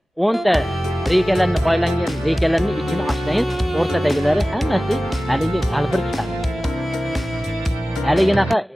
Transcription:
0.33 F4
0.54 F1 F3 A3 E4 F4 G4 A4 E5, kick, closed hi-hat
0.84 E4 F4 G4 A4, closed hi-hat
1.06 A1 A4, kick, snare, closed hi-hat
1.35 G1 A4, closed hi-hat
1.56 E1 F4, kick, closed hi-hat
1.86 E4 F4 G4 A4, closed hi-hat
2.06 C2 D4, snare, closed hi-hat
2.36 E4, kick, closed hi-hat
2.57 D2 D3 F#3 C4 D4 F#4 A4, kick, closed hi-hat
2.87 C4 D4 F#4 A4, closed hi-hat
3.09 C2, kick, snare, closed hi-hat
3.38 closed hi-hat
3.49 snare
3.59 E2, kick, closed hi-hat
3.89 F#2 C4 D4 F#4 A4, closed hi-hat
4.10 F#1, snare, closed hi-hat
4.40 E4, kick, closed hi-hat
4.55 F#4 G4
4.61 G1 G2 F3 A#3 C4 F4 A4, kick, closed hi-hat
4.91 A#3 C4 F4 A4, closed hi-hat
5.11 C2 A4, kick, snare, closed hi-hat
5.41 A1, closed hi-hat
5.62 A#1 G4, kick, closed hi-hat
5.91 C2 A#3 C4 F4 A4, closed hi-hat
6.13 A1, snare, closed hi-hat
6.43 E4, kick, closed hi-hat
6.63 C2 C3 D#3 C4 D4 E4 A#4, kick, closed hi-hat
6.71 E3
6.93 C4 D4 E4 A#4, closed hi-hat
7.15 A#1, kick, snare, closed hi-hat
7.44 A1 A5, closed hi-hat
7.65 A#1 G5, kick, closed hi-hat
7.95 C2 C4 D4 E4 A#4, closed hi-hat
8.16 E2 E5, snare
8.34 mid tom
8.47 C5

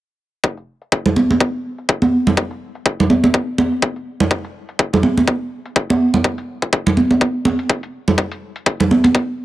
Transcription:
0.44 kick
0.57 closed hi-hat
0.82 closed hi-hat
0.92 kick
1.06 closed hi-hat, low conga
1.16 high conga
1.30 closed hi-hat, high conga
1.40 kick, closed hi-hat
1.78 closed hi-hat
1.89 kick
2.02 closed hi-hat, high conga
2.27 low conga
2.37 kick
2.51 closed hi-hat
2.75 closed hi-hat
2.86 kick
2.99 closed hi-hat, low conga
3.10 high conga
3.24 closed hi-hat, high conga
3.34 kick
3.58 high conga
3.72 closed hi-hat
3.82 kick
3.96 closed hi-hat
4.20 low conga
4.31 kick, closed hi-hat
4.45 closed hi-hat
4.69 closed hi-hat
4.79 kick
4.93 closed hi-hat, low conga
5.03 high conga
5.17 closed hi-hat, high conga
5.28 kick, closed hi-hat
5.65 closed hi-hat
5.76 kick, closed hi-hat
5.90 closed hi-hat, high conga
6.14 low conga
6.24 kick, closed hi-hat
6.38 closed hi-hat
6.62 kick, closed hi-hat
6.73 kick, closed hi-hat
6.86 closed hi-hat, low conga
6.97 high conga
7.11 closed hi-hat, high conga
7.21 kick, closed hi-hat
7.45 high conga
7.59 closed hi-hat
7.69 kick, closed hi-hat
7.83 closed hi-hat
8.08 low conga
8.18 kick, closed hi-hat
8.32 closed hi-hat
8.56 closed hi-hat
8.66 kick, closed hi-hat
8.80 closed hi-hat, low conga
8.91 high conga
9.04 closed hi-hat, high conga
9.14 kick, closed hi-hat

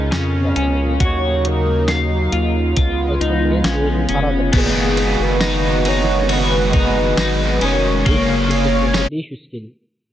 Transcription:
Already playing: C#2 C#3 G#3 C#4 D#4 F4 G#4 A#4
0.11 F2 C#4, snare, closed hi-hat
0.56 C#2 C#4, closed hi-hat
1.00 D#2 F#3 A#3 D#4 F#4, kick, closed hi-hat
1.05 C#5
1.45 A#4, closed hi-hat
1.88 F#4 F5, snare, closed hi-hat
2.32 D#2 F4, closed hi-hat
2.76 C#2 G#3 B3 F4, kick, closed hi-hat
3.20 C#2 D#4, closed hi-hat
3.64 A#1 C#4, snare, closed hi-hat
3.93 C#5
4.09 F1 C#4, closed hi-hat
4.53 F#1 D#3 F#3 G#3 B3 D#4 F#4 G#4, kick, crash, ride
4.57 G#4
4.64 B4
4.69 D#5
4.74 F5
4.97 B3 D#4 G#4, ride
5.19 F#1 B4
5.41 F#3 G#3 B3 D#4 G#4, snare, ride, tambourine
5.85 B3 D#4 G#4 C#5, ride
6.29 G#3 B3 D#4 F#4 B4, ride
6.33 G#4
6.51 F#4
6.73 B3 D#4 G#4 B4, kick, ride
7.17 G#1 F#3 G#3 B3 D#4 G#4, snare, ride, tambourine
7.61 F1 B3 C#4 D#4 G#4 C#5, ride
7.68 A#4
8.05 F#1 C#3 F#3 A#3 C#4 F4 G#4 F5, kick, ride
8.49 C#4 F4 G#4, ride
8.74 C#5
8.94 F#3 A#3 C#4 F4 G#4, snare, ride, tambourine

